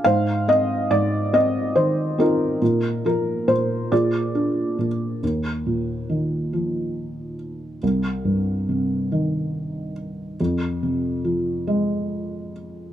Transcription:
<<
  \new Staff \with { instrumentName = "Felt piano" } { \time 6/8 \key ees \major \tempo 4. = 47 << { f''8 ees''8 d''8 ees''8 c''8 bes'8~ | bes'8 bes'8 c''8 d''4 r8 | r2. | r2. |
r2. | } \\ { c''4. r4 <ees' f'>8~ | <ees' f'>4 r8 <f' aes'>4. | r2. | r2. |
r2. | } >> }
  \new Staff \with { instrumentName = "Felt piano" } { \clef bass \time 6/8 \key ees \major aes,8 c'8 aes,8 c'8 ees8 c'8 | bes,8 f8 bes,8 bes,8 d'8 bes,8 | ees,8 bes,8 ees8 f4. | c,8 g,8 c8 ees4. |
f,8 c8 f8 aes4. | }
>>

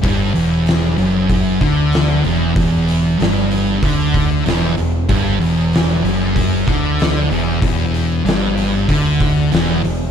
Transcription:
<<
  \new Staff \with { instrumentName = "Distorted electric guitar" } { \clef bass \time 4/4 \key e \minor \tempo 4 = 95 g,8 e,4 fis,4 d4 e,8 | e,4 g,4 d4 e,8 e,8 | g,8 e,4 fis,4 d4 e,8 | e,4 g,4 d4 e,8 e,8 | }
  \new Staff \with { instrumentName = "Distorted electric guitar" } { \clef bass \time 4/4 \key e \minor g,8 e,4 fis,4 d4 e,8 | e,4 g,4 d4 e,8 e,8 | g,8 e,4 fis,4 d4 e,8 | e,4 g,4 d4 e,8 e,8 | }
  \new Staff \with { instrumentName = "Picked electric bass" } { \clef bass \time 4/4 \key e \minor g,,8 e,,4 fis,,4 d,4 e,,8 | e,,4 g,,4 d,4 e,,8 e,,8 | g,,8 e,,4 fis,,4 d,4 e,,8 | e,,4 g,,4 d,4 e,,8 e,,8 | }
  \new DrumStaff \with { instrumentName = "Drums" } \drummode { \time 4/4 <hho bd>8 hho8 <hho sn>8 hho8 <hho bd>8 <hho bd>8 <hho sn>8 hho8 | <hho bd>8 hho8 <hho sn>8 hho8 <hho bd>8 <hho bd>8 <hho sn>8 hho8 | <hho bd>8 hho8 <hho sn>8 hho8 <hho bd>8 <hho bd>8 <hho sn>8 hho8 | <hho bd>8 hho8 <hho sn>8 hho8 <hho bd>8 <hho bd>8 <hho sn>8 hho8 | }
>>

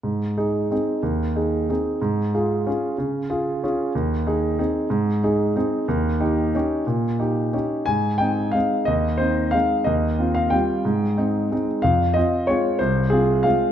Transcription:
\new Staff \with { instrumentName = "Grand piano" } { \time 3/4 \key aes \major \tempo 4 = 184 << { r2. | r2. | r2. | r2. |
r2. | r2. | r2. | r2. |
aes''4 g''4 f''4 | ees''4 c''4 f''4 | ees''4. f''8 g''4~ | g''2~ g''8 r8 |
f''4 ees''4 des''4 | c''4 aes'4 f''4 | } \\ { aes,4 <ees' aes'>4 <c' ees' aes'>4 | ees,4 <ees' aes'>4 <c' ees' aes'>4 | aes,4 <f' aes'>4 <des' f' aes'>4 | des4 <f' aes'>4 <des' f' aes'>4 |
ees,4 <ees' aes'>4 <c' ees' aes'>4 | aes,4 <ees' aes'>4 <c' ees' aes'>4 | ees,4 <ees' g'>4 <des' ees' g'>4 | bes,4 <ees' g'>4 <des' ees' g'>4 |
aes,4 <c' ees'>4 <aes c' ees'>4 | ees,4 <c' ees'>4 <aes c' ees'>4 | ees,4 <c' f'>4 <g c' f'>4 | aes,4 <c' ees'>4 <aes c' ees'>4 |
f,4 <c' f'>4 <aes c' f'>4 | c,4 <c' f'>4 <aes c' f'>4 | } >> }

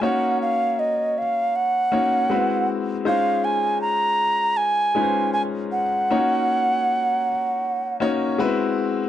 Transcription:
<<
  \new Staff \with { instrumentName = "Ocarina" } { \time 4/4 \key des \major \tempo 4 = 79 ges''8 f''8 ees''8 f''8 ges''4. r8 | f''8 aes''8 bes''4 aes''4 aes''8 ges''8~ | ges''2~ ges''8 r4. | }
  \new Staff \with { instrumentName = "Grand piano" } { \time 4/4 \key des \major <bes des' ees' ges' des''>4. r4 <bes des' ees' ges' des''>8 <aes c' e' ges' b'>4 | <aes des' ees' f' c''>4. r4 <aes des' ees' f' ces'' c''>4 r8 | <bes des' ees' f' ges' des''>4. r4 <bes des' ees' ges' des''>8 <aes b c' e' ges' b'>4 | }
>>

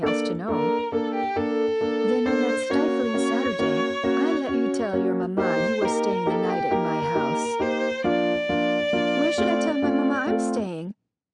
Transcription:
<<
  \new Staff \with { instrumentName = "Violin" } { \time 6/8 \key bes \major \tempo 4. = 45 d''8 bes'8 a'16 g'16 a'4 c''8 | des''2~ des''8 r8 | c''8 bes'8 a'16 g'16 bes'4 c''8 | d''2~ d''8 r8 | }
  \new Staff \with { instrumentName = "Grand piano" } { \time 6/8 \key bes \major <bes d' a'>8 <bes d' a'>8 <bes d' a'>8 <bes d' a'>8 <bes d' a'>8 <bes d' a'>8 | <bes des' ges'>8 <bes des' ges'>8 <bes des' ges'>8 <bes des' ges'>8 <des' ges'>8 <bes des' ges'>8 | <bes ees' g'>8 <bes ees' g'>8 <bes ees' g'>8 <bes ees' g'>8 <bes ees' g'>8 <bes ees' g'>8 | <f bes d' f'>8 <f bes d' f'>8 <f bes d' f'>8 <a c' f'>8 <a c' f'>8 <a c' f'>8 | }
>>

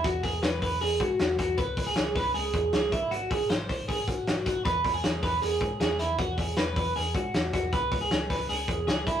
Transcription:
<<
  \new Staff \with { instrumentName = "Clean electric guitar" } { \time 4/4 \key e \major \tempo 4 = 156 fis'8 gis'8 b'8 b'8 gis'8 fis'4 fis'8 | b'8. gis'8. b'8 gis'4 gis'8 e'8 | fis'8 gis'8 bis'8 bis'8 gis'8 fis'4 fis'8 | b'8. gis'8. b'8 gis'4 gis'8 e'8 |
fis'8 gis'8 b'8 b'8 gis'8 fis'4 fis'8 | b'8. gis'8. b'8 gis'4 gis'8 e'8 | }
  \new Staff \with { instrumentName = "Picked electric bass" } { \clef bass \time 4/4 \key e \major e,8 e,8 e,8 e,8 e,8 gis,8 e,8 e,8 | cis,8 cis,8 cis,8 cis,8 cis,8 e,8 cis,8 gis,,8~ | gis,,8 gis,,8 gis,,8 gis,,8 gis,,8 gis,,8 gis,,8 gis,,8 | e,8 e,8 e,8 e,8 e,8 gis,8 e,8 e,8 |
e,8 e,8 e,8 e,8 e,8 gis,8 e,8 e,8 | cis,8 cis,8 cis,8 cis,8 cis,8 e,8 cis,8 gis,,8 | }
  \new DrumStaff \with { instrumentName = "Drums" } \drummode { \time 4/4 <hho hhp bd>8 <hho hhp bd>8 <hho hhp sn>8 <hho hhp bd>8 <hho hhp>8 <hho hhp bd>8 <hho hhp sn>8 <hho hhp bd>8 | <hho hhp bd>8 <hho hhp bd>8 <hho hhp sn>8 <hho hhp bd sn>8 <hho hhp>8 <hho hhp bd>8 <hho hhp sn>8 <hho hhp bd>8 | <hho hhp>8 <hho hhp bd>8 <hho hhp sn>8 <hho hhp bd>8 <hho hhp bd>8 <hho hhp bd>8 <hho hhp sn>8 <hho hhp bd>8 | <hho hhp bd>8 <hho hhp bd>8 <hho hhp sn>8 <hho hhp bd sn>8 <hho hhp>8 <hho hhp bd>8 <hho hhp sn>8 <hho hhp>8 |
<hho hhp bd>8 <hho hhp bd>8 <hho hhp sn>8 <hho hhp bd>8 <hho hhp>8 <hho hhp bd>8 <hho hhp sn>8 <hho hhp bd>8 | <hho hhp bd>8 <hho hhp bd>8 <hho hhp sn>8 <hho hhp bd sn>8 <hho hhp>8 <hho hhp bd>8 <hho hhp sn>8 <hho hhp bd>8 | }
>>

